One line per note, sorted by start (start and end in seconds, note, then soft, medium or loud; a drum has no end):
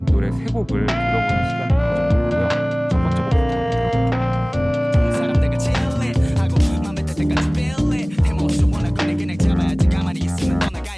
0.07 0.35 A#1 medium
0.07 0.46 A#2 medium
0.07 0.46 D3 medium
0.07 0.46 F3 medium
0.07 0.46 A3 medium
0.07 0.47 C4 medium
0.07 kick loud
0.07 closed hi-hat medium
0.48 0.62 A#1 medium
0.48 closed hi-hat medium
0.68 1.19 A#1 medium
0.68 1.24 A#2 medium
0.68 1.24 D3 medium
0.68 1.24 F3 medium
0.68 1.24 A3 medium
0.68 1.25 C4 medium
0.68 closed hi-hat soft
0.89 1.66 F4 loud
0.89 clap loud
0.89 closed hi-hat medium
1.28 1.43 F1 medium
1.28 1.85 A#2 medium
1.28 1.85 D3 medium
1.28 1.85 F3 medium
1.28 1.85 A3 medium
1.28 1.86 C4 medium
1.28 closed hi-hat medium
1.50 closed hi-hat soft
1.70 2.12 A#1 medium
1.70 2.27 D4 loud
1.70 kick loud
1.70 closed hi-hat medium
1.90 2.46 A#2 medium
1.90 2.46 D3 medium
1.90 2.46 F3 medium
1.90 2.46 A3 medium
1.90 2.46 C4 medium
2.10 2.32 A#2 loud
2.10 kick loud
2.10 closed hi-hat medium
2.31 2.44 F2 medium
2.31 2.93 D4 loud
2.31 closed hi-hat soft
2.50 2.86 A#2 medium
2.50 2.86 D3 medium
2.50 2.86 F3 medium
2.50 2.87 A3 medium
2.50 2.87 C4 medium
2.50 clap loud
2.50 closed hi-hat medium
2.71 closed hi-hat soft
2.90 3.19 F2 medium
2.90 3.27 A#2 medium
2.90 3.27 D3 medium
2.90 3.27 F3 medium
2.90 3.27 A3 medium
2.90 3.33 C4 medium
2.90 3.27 C4 medium
2.90 kick medium
2.90 closed hi-hat medium
3.12 closed hi-hat soft
3.31 3.59 A#1 loud
3.31 3.70 A#2 medium
3.31 3.71 D3 medium
3.31 3.71 F3 medium
3.31 4.12 A#3 loud
3.31 3.71 C4 medium
3.31 3.71 A4 medium
3.31 kick loud
3.31 closed hi-hat medium
3.52 closed hi-hat soft
3.72 3.86 A#1 medium
3.72 closed hi-hat medium
3.92 4.43 A#1 medium
3.92 4.48 A#2 medium
3.92 4.48 D3 medium
3.92 4.49 F3 medium
3.92 4.49 A3 medium
3.92 4.49 C4 medium
3.92 closed hi-hat medium
4.13 4.55 C4 medium
4.13 clap loud
4.13 closed hi-hat medium
4.33 closed hi-hat soft
4.53 4.67 F1 medium
4.53 5.09 A#2 medium
4.53 5.09 D3 medium
4.53 5.10 F3 medium
4.53 5.10 A3 medium
4.53 5.10 C4 medium
4.53 6.16 D4 medium
4.53 closed hi-hat medium
4.74 closed hi-hat medium
4.94 5.36 A#2 medium
4.94 kick loud
4.94 closed hi-hat medium
5.14 5.70 A#2 medium
5.14 5.70 D3 medium
5.14 5.70 F3 medium
5.14 5.70 A3 medium
5.14 5.71 C4 medium
5.14 clap soft
5.35 5.85 A#1 medium
5.35 kick loud
5.35 closed hi-hat medium
5.55 closed hi-hat soft
5.74 6.11 A#2 medium
5.74 6.11 D3 medium
5.74 6.11 F3 medium
5.74 6.11 A3 medium
5.74 6.11 C4 medium
5.74 clap loud
5.74 closed hi-hat medium
5.96 6.09 A#2 medium
5.96 closed hi-hat soft
6.15 6.30 D2 medium
6.15 6.51 A#2 medium
6.15 6.51 D3 medium
6.15 6.51 F3 medium
6.15 6.52 A3 medium
6.15 6.52 C4 medium
6.15 kick medium
6.15 closed hi-hat medium
6.15 high tom medium
6.36 closed hi-hat medium
6.36 mid tom medium
6.55 6.84 D#2 loud
6.55 6.95 D#3 medium
6.55 6.95 F3 medium
6.55 6.95 G3 medium
6.55 6.95 A#3 medium
6.55 6.95 D4 medium
6.55 kick loud
6.55 closed hi-hat loud
6.55 cabasa soft
6.77 closed hi-hat soft
6.97 7.11 D#2 loud
6.97 closed hi-hat medium
6.97 cabasa medium
7.16 7.67 D#2 medium
7.16 7.73 D#3 medium
7.16 7.73 F3 medium
7.16 7.73 G3 medium
7.16 7.73 A#3 medium
7.16 7.73 D4 medium
7.16 closed hi-hat soft
7.16 cabasa soft
7.37 clap loud
7.37 closed hi-hat medium
7.37 cabasa soft
7.58 closed hi-hat soft
7.77 7.92 A#1 loud
7.77 8.34 D#3 medium
7.77 8.34 F3 medium
7.77 8.34 G3 medium
7.77 8.34 A#3 medium
7.77 8.34 D4 medium
7.77 closed hi-hat medium
7.77 cabasa medium
7.99 closed hi-hat soft
7.99 cabasa soft
8.18 8.59 D#2 loud
8.18 kick loud
8.18 closed hi-hat loud
8.18 cabasa soft
8.38 8.94 D#3 medium
8.38 8.94 F3 medium
8.38 8.95 G3 medium
8.38 8.95 A#3 medium
8.38 8.95 D4 medium
8.38 closed hi-hat soft
8.59 8.73 A#1 loud
8.59 kick loud
8.59 closed hi-hat medium
8.59 cabasa medium
8.80 8.93 A#1 medium
8.80 closed hi-hat soft
8.80 cabasa soft
8.99 9.35 D#3 medium
8.99 9.35 F3 medium
8.99 9.35 G3 medium
8.99 9.35 A#3 medium
8.99 9.36 D4 medium
8.99 clap loud
8.99 closed hi-hat loud
8.99 cabasa soft
9.20 closed hi-hat soft
9.39 9.67 F2 medium
9.39 9.75 D#3 medium
9.39 9.75 F3 medium
9.39 9.76 G3 medium
9.39 9.76 A3 medium
9.39 9.76 C4 loud
9.39 kick medium
9.39 closed hi-hat soft
9.39 cabasa medium
9.61 cabasa soft
9.80 10.08 F2 loud
9.80 10.19 D#3 medium
9.80 10.19 F3 medium
9.80 10.19 G3 medium
9.80 10.19 A3 medium
9.80 10.20 C4 medium
9.80 kick loud
9.80 closed hi-hat loud
9.80 cabasa soft
10.01 closed hi-hat soft
10.21 10.35 F2 loud
10.21 closed hi-hat medium
10.21 cabasa medium
10.41 10.69 F2 medium
10.41 10.69 D#3 medium
10.41 10.69 F3 medium
10.41 10.69 G3 medium
10.41 10.69 A3 medium
10.41 10.69 C4 medium
10.41 closed hi-hat soft
10.41 cabasa soft
10.61 clap loud
10.61 closed hi-hat loud
10.61 cabasa soft